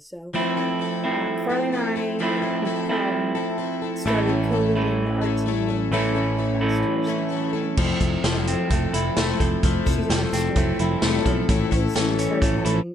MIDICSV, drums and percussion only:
0, 0, Header, 1, 2, 480
1, 0, Start_track
1, 0, Tempo, 464396
1, 361, Time_signature, 4, 2, 24, 8
1, 13278, End_track
2, 0, Start_track
2, 0, Title_t, "Drums"
2, 8035, Note_on_c, 9, 49, 87
2, 8037, Note_on_c, 9, 36, 94
2, 8138, Note_off_c, 9, 49, 0
2, 8140, Note_off_c, 9, 36, 0
2, 8274, Note_on_c, 9, 42, 51
2, 8276, Note_on_c, 9, 36, 67
2, 8377, Note_off_c, 9, 42, 0
2, 8380, Note_off_c, 9, 36, 0
2, 8517, Note_on_c, 9, 38, 93
2, 8517, Note_on_c, 9, 42, 76
2, 8620, Note_off_c, 9, 38, 0
2, 8620, Note_off_c, 9, 42, 0
2, 8758, Note_on_c, 9, 42, 58
2, 8862, Note_off_c, 9, 42, 0
2, 8996, Note_on_c, 9, 42, 75
2, 8999, Note_on_c, 9, 36, 86
2, 9100, Note_off_c, 9, 42, 0
2, 9103, Note_off_c, 9, 36, 0
2, 9239, Note_on_c, 9, 42, 61
2, 9342, Note_off_c, 9, 42, 0
2, 9473, Note_on_c, 9, 38, 95
2, 9473, Note_on_c, 9, 42, 74
2, 9577, Note_off_c, 9, 38, 0
2, 9577, Note_off_c, 9, 42, 0
2, 9718, Note_on_c, 9, 36, 69
2, 9720, Note_on_c, 9, 42, 51
2, 9822, Note_off_c, 9, 36, 0
2, 9824, Note_off_c, 9, 42, 0
2, 9954, Note_on_c, 9, 42, 67
2, 9957, Note_on_c, 9, 36, 99
2, 10057, Note_off_c, 9, 42, 0
2, 10061, Note_off_c, 9, 36, 0
2, 10198, Note_on_c, 9, 36, 70
2, 10198, Note_on_c, 9, 42, 55
2, 10302, Note_off_c, 9, 36, 0
2, 10302, Note_off_c, 9, 42, 0
2, 10441, Note_on_c, 9, 38, 94
2, 10441, Note_on_c, 9, 42, 78
2, 10544, Note_off_c, 9, 38, 0
2, 10544, Note_off_c, 9, 42, 0
2, 10681, Note_on_c, 9, 38, 31
2, 10681, Note_on_c, 9, 42, 57
2, 10784, Note_off_c, 9, 38, 0
2, 10784, Note_off_c, 9, 42, 0
2, 10911, Note_on_c, 9, 42, 70
2, 10916, Note_on_c, 9, 36, 93
2, 11014, Note_off_c, 9, 42, 0
2, 11020, Note_off_c, 9, 36, 0
2, 11154, Note_on_c, 9, 42, 46
2, 11257, Note_off_c, 9, 42, 0
2, 11390, Note_on_c, 9, 38, 100
2, 11390, Note_on_c, 9, 42, 64
2, 11493, Note_off_c, 9, 38, 0
2, 11493, Note_off_c, 9, 42, 0
2, 11635, Note_on_c, 9, 36, 69
2, 11635, Note_on_c, 9, 42, 49
2, 11738, Note_off_c, 9, 36, 0
2, 11739, Note_off_c, 9, 42, 0
2, 11873, Note_on_c, 9, 42, 72
2, 11876, Note_on_c, 9, 36, 100
2, 11976, Note_off_c, 9, 42, 0
2, 11979, Note_off_c, 9, 36, 0
2, 12115, Note_on_c, 9, 36, 74
2, 12115, Note_on_c, 9, 42, 54
2, 12218, Note_off_c, 9, 42, 0
2, 12219, Note_off_c, 9, 36, 0
2, 12357, Note_on_c, 9, 38, 99
2, 12357, Note_on_c, 9, 42, 78
2, 12461, Note_off_c, 9, 38, 0
2, 12461, Note_off_c, 9, 42, 0
2, 12596, Note_on_c, 9, 42, 55
2, 12699, Note_off_c, 9, 42, 0
2, 12836, Note_on_c, 9, 36, 91
2, 12839, Note_on_c, 9, 42, 72
2, 12939, Note_off_c, 9, 36, 0
2, 12943, Note_off_c, 9, 42, 0
2, 13080, Note_on_c, 9, 42, 55
2, 13183, Note_off_c, 9, 42, 0
2, 13278, End_track
0, 0, End_of_file